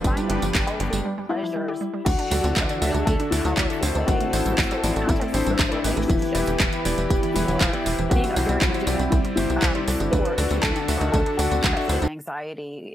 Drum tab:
CC |----------------|x---------------|----------------|----------------|
HH |xxxxxxxx--------|xxoxxxoxxxoxxxox|xxoxxxoxxxoxxxox|xxoxxxoxxxoxxxox|
TB |xx-xxx-x--------|x-xxxxxxx-xxx-xx|x-xxxxxxx-xxx-xx|x-xxxxxxx-xxx-xx|
CP |----x-----------|----x-------x---|----x-------x---|----x-------x---|
BD |o---o-----------|o---o---o---o---|o---o---o---o---|o---o---o---o---|

CC |----------------|----------------|
HH |xooxxxoxxxoxxxox|xxoxxxoxxxoxxxox|
TB |xxxxxxxxx-xxx-xx|x-xxxxxxx-xxx-xx|
CP |----x-------x---|----x-------x---|
BD |o---o---o---o---|o---o---o---o---|